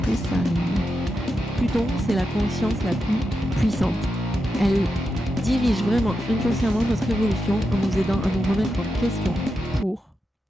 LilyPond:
<<
  \new Staff \with { instrumentName = "Analog synth pad" } { \time 4/4 \key c \minor \tempo 4 = 146 <c g d' ees'>1~ | <c g d' ees'>1 | <f c' g' f''>1~ | <f c' g' f''>1 |
<ees bes f' ees''>1~ | <ees bes f' ees''>1 | }
  \new Staff \with { instrumentName = "Distorted electric guitar" } { \clef bass \time 4/4 \key c \minor <c, g,>16 <c, g,>16 <bes, f>16 <c, g,>16 <c, g,>16 <ees, bes, ees>8 <f, c f>8. <c, g,>16 <ees, bes,>16 <c, g,>16 <c, g, c>8 <c, g,>16 | <c, g,>16 <c, g,>16 <bes, f>16 <c, g,>16 <c, g,>16 <ees, bes, ees>8 <f, c f>8. <c, g,>16 <ees, bes,>16 <c, g,>16 <c, g, c>8 <c, g,>16 | <f, c>16 <f, c>16 <ees, bes,>16 <f, c>16 <f, c>16 <aes, ees aes>8 <bes, f bes>8. <f, c>16 <bes, f>16 <c g>16 <f, c>16 <bes, f>16 <f, c>16 | <f, c>16 <f, c>16 <ees, bes,>16 <f, c>16 <f, c>16 <aes, ees aes>8 <bes, f bes>8. <f, c>16 <bes, f>16 <c g>16 <f, c>16 <bes, f>16 <f, c>16 |
<ees, bes,>16 <ees, bes,>16 <c, g,>16 <ees, bes,>16 <ees, bes,>16 <f, c f>8 <aes, ees aes>8. <ees, bes,>16 <f, c>16 <ees, bes,>16 <ees, bes, ees>8 <ees, bes,>16 | <ees, bes,>16 <ees, bes,>16 <c, g,>16 <ees, bes,>16 <ees, bes,>16 <f, c f>8 <aes, ees aes>8. <ees, bes,>16 <f, c>16 <ees, bes,>16 <ees, bes, ees>8 <ees, bes,>16 | }
  \new Staff \with { instrumentName = "Distorted electric guitar" } { \clef bass \time 4/4 \key c \minor <c, g,>16 <c, g,>16 <bes, f>16 <c, g,>16 <c, g,>16 <ees, bes, ees>8 <f, c f>8. <c, g,>16 <ees, bes,>16 <c, g,>16 <c, g, c>8 <c, g,>16 | <c, g,>16 <c, g,>16 <bes, f>16 <c, g,>16 <c, g,>16 <ees, bes, ees>8 <f, c f>8. <c, g,>16 <ees, bes,>16 <c, g,>16 <c, g, c>8 <c, g,>16 | <f, c>16 <f, c>16 <ees, bes,>16 <f, c>16 <f, c>16 <aes, ees aes>8 <bes, f bes>8. <f, c>16 <bes, f>16 <c g>16 <f, c>16 <bes, f>16 <f, c>16 | <f, c>16 <f, c>16 <ees, bes,>16 <f, c>16 <f, c>16 <aes, ees aes>8 <bes, f bes>8. <f, c>16 <bes, f>16 <c g>16 <f, c>16 <bes, f>16 <f, c>16 |
<ees, bes,>16 <ees, bes,>16 <c, g,>16 <ees, bes,>16 <ees, bes,>16 <f, c f>8 <aes, ees aes>8. <ees, bes,>16 <f, c>16 <ees, bes,>16 <ees, bes, ees>8 <ees, bes,>16 | <ees, bes,>16 <ees, bes,>16 <c, g,>16 <ees, bes,>16 <ees, bes,>16 <f, c f>8 <aes, ees aes>8. <ees, bes,>16 <f, c>16 <ees, bes,>16 <ees, bes, ees>8 <ees, bes,>16 | }
  \new Staff \with { instrumentName = "Overdriven electric guitar" } { \clef bass \time 4/4 \key c \minor <c, g,>16 <c, g,>16 <bes, f>16 <c, g,>16 <c, g,>16 <ees, bes, ees>8 <f, c f>8. <c, g,>16 <ees, bes,>16 <c, g,>16 <c, g, c>8 <c, g,>16 | <c, g,>16 <c, g,>16 <bes, f>16 <c, g,>16 <c, g,>16 <ees, bes, ees>8 <f, c f>8. <c, g,>16 <ees, bes,>16 <c, g,>16 <c, g, c>8 <c, g,>16 | <f, c>16 <f, c>16 <ees, bes,>16 <f, c>16 <f, c>16 <aes, ees aes>8 <bes, f bes>8. <f, c>16 <bes, f>16 <c g>16 <f, c>16 <bes, f>16 <f, c>16 | <f, c>16 <f, c>16 <ees, bes,>16 <f, c>16 <f, c>16 <aes, ees aes>8 <bes, f bes>8. <f, c>16 <bes, f>16 <c g>16 <f, c>16 <bes, f>16 <f, c>16 |
<ees, bes,>16 <ees, bes,>16 <c, g,>16 <ees, bes,>16 <ees, bes,>16 <f, c f>8 <aes, ees aes>8. <ees, bes,>16 <f, c>16 <ees, bes,>16 <ees, bes, ees>8 <ees, bes,>16 | <ees, bes,>16 <ees, bes,>16 <c, g,>16 <ees, bes,>16 <ees, bes,>16 <f, c f>8 <aes, ees aes>8. <ees, bes,>16 <f, c>16 <ees, bes,>16 <ees, bes, ees>8 <ees, bes,>16 | }
  \new Staff \with { instrumentName = "Picked electric bass" } { \clef bass \time 4/4 \key c \minor c,,16 c,,16 bes,,16 c,,16 c,,16 ees,,8 f,,8. c,,16 ees,,16 c,,16 c,,8 c,,16 | c,,16 c,,16 bes,,16 c,,16 c,,16 ees,,8 f,,8. c,,16 ees,,16 c,,16 c,,8 c,,16 | f,,16 f,,16 ees,,16 f,,16 f,,16 aes,,8 bes,,8. f,,16 bes,,16 c,16 f,,16 bes,,16 f,,16 | f,,16 f,,16 ees,,16 f,,16 f,,16 aes,,8 bes,,8. f,,16 bes,,16 c,16 f,,16 bes,,16 f,,16 |
ees,,16 ees,,16 c,,16 ees,,16 ees,,16 f,,8 aes,,8. ees,,16 f,,16 ees,,16 ees,,8 ees,,16 | ees,,16 ees,,16 c,,16 ees,,16 ees,,16 f,,8 aes,,8. ees,,16 f,,16 ees,,16 ees,,8 ees,,16 | }
  \new DrumStaff \with { instrumentName = "Drums" } \drummode { \time 4/4 <cymc bd>16 bd16 <bd cymr>16 bd16 <cymr sn>16 bd16 cymr16 bd16 cymr8 <bd cymr>16 bd16 <cymr sn>16 bd16 cymr16 bd16 | <bd cymr>16 bd16 <bd cymr>16 bd16 <cymr sn>16 bd16 cymr16 bd16 cymr8 <bd cymr>16 bd16 <cymr sn>16 bd16 cymr16 bd16 | <bd cymr>16 bd16 <bd cymr>16 bd16 <cymr sn>16 bd16 cymr16 bd16 cymr8 <bd cymr>16 bd16 <cymr sn>16 bd16 <bd cymr>16 bd16 | <bd cymr>16 bd16 <bd cymr>16 bd16 <cymr sn>16 bd16 cymr16 bd16 cymr8 <bd cymr>8 sn8 sn16 sn16 |
<cymc bd>16 bd16 <bd cymr>16 bd16 <cymr sn>16 bd16 cymr16 bd16 cymr8 <bd cymr>16 bd16 <cymr sn>16 bd16 cymr16 bd16 | <bd cymr>16 bd16 <bd cymr>16 bd16 <cymr sn>16 bd16 cymr16 bd16 cymr8 <bd cymr>16 bd16 <cymr sn>16 bd16 cymr16 bd16 | }
>>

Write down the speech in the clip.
plus, ça rime. Pluton, c'est la conscience la plus puissante. Elle dirige vraiment inconsciemment notre évolution en nous aidant à nous remettre en question pour